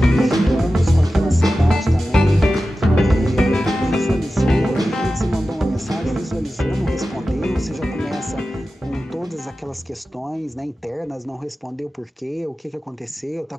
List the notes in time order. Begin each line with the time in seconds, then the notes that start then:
Already playing: C2
0.02 A2 E3 C4 G4 B4, muted clean electric guitar stroke, kick, open hi-hat
0.18 A3 B3 C4 G4, closed hi-hat
0.31 A2 E3 G3, snare, clap
0.47 B3 C4 G4, kick, snare
0.59 A1 C4 G4, muted clean electric guitar stroke, closed hi-hat
0.75 F1 A3, snare, closed hi-hat
0.87 E1 E3, closed hi-hat
1.03 D4 F#4, muted clean electric guitar stroke, snare, closed hi-hat
1.14 G3 D4 F#4, muted fingered electric bass stroke, kick, closed hi-hat
1.31 E2, closed hi-hat
1.42 D4, muted clean electric guitar stroke, muted fingered electric bass stroke, snare, clap
1.58 E1 G3 D4 F#4, closed hi-hat
1.70 A3 D4, closed hi-hat
1.86 E1 E3 A3, closed hi-hat
1.99 muted fingered electric bass stroke, closed hi-hat
2.14 G1 G3 D4 F#4 G4 B4, kick, closed hi-hat
2.26 E3, muted clean electric guitar stroke, snare, open hi-hat
2.42 G3 A3 D4 F#4 G4 D5, kick, snare, closed hi-hat
2.54 muted clean electric guitar stroke, snare, clap
2.82 E1 G3 A3 D4 F#4, mid tom
2.97 A#1 G3 D4 G4 B4, floor tom
3.10 A1 A2 E3 A3, kick, closed hi-hat
3.25 C4 G4, muted clean electric guitar stroke, snare, closed hi-hat
3.37 G3 B3 C4 G4 B4, muted fingered electric bass stroke, kick, closed hi-hat
3.53 A2 E4, snare, closed hi-hat
3.65 C4, muted fingered electric bass stroke, muted clean electric guitar stroke, snare, clap
3.81 A1 B3 C4 G4, closed hi-hat
3.93 A3 C4 G4 B4, closed hi-hat
4.09 A1 A2 E3 A3, closed hi-hat
4.21 muted fingered electric bass stroke, closed hi-hat
4.36 C2 G3 B3 C4 G4, snare, closed hi-hat
4.48 A2 E3 C4 D4 G4 B4, muted clean electric guitar stroke, kick, closed hi-hat
4.64 A3 B3 C4 G4, closed hi-hat
4.76 A2 E3 G3, snare, clap
4.92 B3 C4 G4, snare, closed hi-hat
5.04 A1 C4 G4, muted clean electric guitar stroke, closed hi-hat
5.19 A#1 A3, snare, closed hi-hat
5.32 A1 A2 E3 A3, closed hi-hat
5.48 C4 G4, muted clean electric guitar stroke, snare
5.60 G3 B3 C4 G4, muted fingered electric bass stroke, kick, closed hi-hat
5.75 A2, snare, closed hi-hat
5.88 muted fingered electric bass stroke, muted clean electric guitar stroke, snare, clap
6.03 A1 B3 C4 G4
6.16 A3, closed hi-hat
6.31 A1 A2 E3 A3, closed hi-hat
6.44 muted fingered electric bass stroke, closed hi-hat
6.59 C2 G3 B3 C4 G4 B4, kick
6.71 A2 E3, muted clean electric guitar stroke, snare, closed hi-hat
6.86 A3 B3 C4 G4 C5, kick, closed hi-hat
6.99 C4 G4, muted clean electric guitar stroke, snare, clap
7.15 A2 E3
7.27 A1 A3 B3 C4 G4, kick, closed hi-hat
7.43 A#1 G3 C4 G4 B4, closed hi-hat
7.55 A1 A2 E3 A3, kick, closed hi-hat
7.71 C4 G4, muted clean electric guitar stroke, snare
7.82 G3 B3 C4 G4 B4, muted fingered electric bass stroke, kick, closed hi-hat
7.98 A2 E4, closed hi-hat
8.10 C4, muted clean electric guitar stroke, muted fingered electric bass stroke, snare
8.27 A1 B3 C4 G4
8.38 A3 C4 G4 B4, closed hi-hat
8.54 A1 A2 E3 A3, closed hi-hat
8.66 muted fingered electric bass stroke, closed hi-hat
8.81 C2 G3 B3 C4 G4, snare
8.93 A2 E3 C4 D4 G4 B4, muted clean electric guitar stroke, kick, closed hi-hat
9.09 A3 B3 C4 G4, closed hi-hat
9.22 A2 E3 G3, snare
9.37 B3 C4 G4, snare, closed hi-hat
9.49 A1 C4 G4, muted clean electric guitar stroke, closed hi-hat
9.65 F1 A3, snare, closed hi-hat
9.77 E2 E3, closed hi-hat
9.93 D4 F#4, muted clean electric guitar stroke, snare, closed hi-hat
10.05 G3 D4 F#4, muted fingered electric bass stroke, kick, closed hi-hat
10.22 E3, closed hi-hat
10.33 muted clean electric guitar stroke, muted fingered electric bass stroke, snare
10.48 E2 G3 D4 F#4
10.60 A3, closed hi-hat
10.77 E2 E3 A3, closed hi-hat
10.89 muted fingered electric bass stroke, closed hi-hat
11.04 G2 G3 D4 F#4 G4 B4, kick
11.16 E3, muted clean electric guitar stroke, snare, open hi-hat
11.31 G3 A3 D4 F#4 G4 D5, kick
11.44 E3, muted clean electric guitar stroke, snare
11.60 G3 D4 F#4
11.72 E2 A3 D4 F#4, closed hi-hat
11.87 F2 G3 D4 G4 B4, closed hi-hat